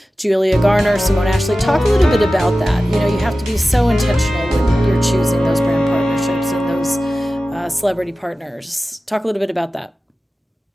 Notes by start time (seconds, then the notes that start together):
0.52 A#1 G#3 C4 C#4 D#4, kick, ride
0.79 F#1 G#3 F4, hi-hat pedal, ride
0.95 F#3 D#4, ride
1.05 G1 G3 D4, kick, ride
1.32 G2, hi-hat pedal, ride
1.49 A3 F4
1.59 C2 F#4, kick, ride
1.63 A#3
1.76 B3 F#4
1.85 C4 F#4, hi-hat pedal, ride
2.01 F#2 A3 C#4 D#4 G#4 A4, kick, ride
2.13 F2
2.39 A1 A3 C#4 D#4 A4, hi-hat pedal, ride
2.66 A#1, kick, ride
2.92 C4 C#4 D#4 G#4, hi-hat pedal, ride
3.09 ride
3.19 C#2, kick, ride
3.46 hi-hat pedal, ride
3.54 D#2
3.62 B1, ride
3.72 A#1, kick, ride
3.88 G#3 F4
3.98 C4 G#4, snare, hi-hat pedal, ride
4.14 D#4 C5, kick, ride
4.24 C#2, kick, ride
4.49 B1 C4 C#4 D#4 G#4, hi-hat pedal, ride
4.55 A#2
4.59 A#3
4.64 A#1 G#3 A#3, kick, crash
4.69 C#4
4.75 D#4
4.79 G#4
5.04 C5
5.11 D#5
5.20 G#5
5.28 C6
5.39 D#6
5.49 G#6
5.61 C7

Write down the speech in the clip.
Julia Garner, Simone Ashley. Talk a little bit about that. You know, you have to be so intentional when you're choosing those brand partnerships and those uh, celebrity partners. Talk a little bit about that.